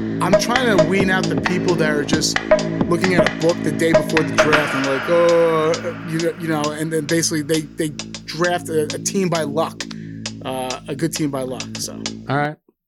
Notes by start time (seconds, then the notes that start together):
Already playing: A1
0.33 kick, closed hi-hat, low woodblock
0.56 finger snap
0.78 closed hi-hat, low woodblock
1.00 kick
1.23 closed hi-hat
1.38 kick
1.46 finger snap
1.68 closed hi-hat
2.13 kick, closed hi-hat
2.36 finger snap
2.51 low woodblock
2.59 closed hi-hat
2.81 kick
3.04 finger snap, closed hi-hat
3.18 kick, low woodblock
3.26 finger snap
3.41 closed hi-hat
3.49 closed hi-hat
3.93 kick, closed hi-hat, low woodblock
4.09 closed hi-hat
4.17 finger snap
4.39 clap, closed hi-hat, low woodblock
4.53 clap
4.61 A1
4.84 open hi-hat
5.29 open hi-hat
5.74 open hi-hat
6.19 open hi-hat
6.64 open hi-hat
7.09 open hi-hat
7.54 open hi-hat
7.99 open hi-hat
8.14 open hi-hat
8.44 open hi-hat
8.90 open hi-hat
9.35 open hi-hat
9.80 open hi-hat
10.26 open hi-hat
10.70 open hi-hat
11.16 open hi-hat
11.60 open hi-hat
11.75 open hi-hat
11.82 A1
12.06 open hi-hat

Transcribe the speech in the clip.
I'm trying to wean out the people that are just looking at a book the day before the draft and like, oh, you know, you know, and then basically they they draft a, a team by luck, uh, a good team by luck. So All right.